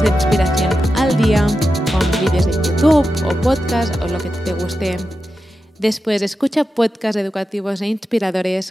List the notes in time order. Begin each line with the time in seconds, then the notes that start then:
Already playing: D3 E3 A3 C4 D4 E4 F#4 D5
0.06 C2 F#5, cross-stick, shaker
0.20 shaker
0.30 D2 D3 C4 E4 F#4 E5, kick, low conga, shaker
0.45 shaker
0.56 D3 C4 E4 F#4 D5, shaker
0.71 D2, cross-stick, shaker
0.84 kick, high bongo, low conga, shaker
0.97 low bongo, shaker
1.08 D3 C4 E4 F#4 E5, low bongo, shaker
1.23 kick, cross-stick, shaker
1.36 D3, kick, low conga, shaker
1.48 shaker
1.61 E2 D5, low bongo, shaker
1.75 shaker
1.86 D2 E5 F#5 A5, kick, snare, high bongo, shaker
2.01 C2 F#5, cross-stick, snare, shaker
2.13 B4 E5 A5, cross-stick, snare, shaker
2.27 D2 A4 D5, cross-stick, shaker
2.37 E2 E3 G3 A3 B3 D4 F#4 G4 A4 D5 F#5, kick, low conga, shaker
2.52 shaker
2.64 high bongo, shaker
2.77 E3 B3 F#4 G4 A4 D5, shaker
2.91 kick, high bongo, low conga, shaker
3.04 low bongo, shaker
3.17 shaker
3.28 E3 B3 F#4 G4 A4 B4, cross-stick, shaker
3.42 kick, low conga, shaker
3.55 shaker
3.66 E3 B3 F#4 G4 A4 B4, low bongo, shaker
3.82 shaker
3.93 kick, high bongo, shaker
4.06 E3 B3 F#4 G4 A4 D5, shaker
4.20 cross-stick, shaker
4.33 high bongo, shaker
4.44 E3 B3 F#4 G4 A4 B4, low conga, shaker
4.59 shaker
4.71 high bongo, shaker
4.83 E3 B3 F#4 G4 A4 C#5, shaker
4.93 D5
4.98 high bongo, low conga, shaker
5.11 low bongo, shaker
5.24 shaker
5.35 E3 B3 F#4 G4 A4 D5, cross-stick, shaker
5.49 low conga, shaker
5.62 shaker
5.73 E3 B3 F#4 G4 A4 E5, low bongo, shaker
5.89 shaker
6.00 high tom, high bongo, shaker
6.13 E3 B3 F#4 G4 A4 D5, shaker
6.27 mid tom, shaker
6.40 floor tom, high bongo, shaker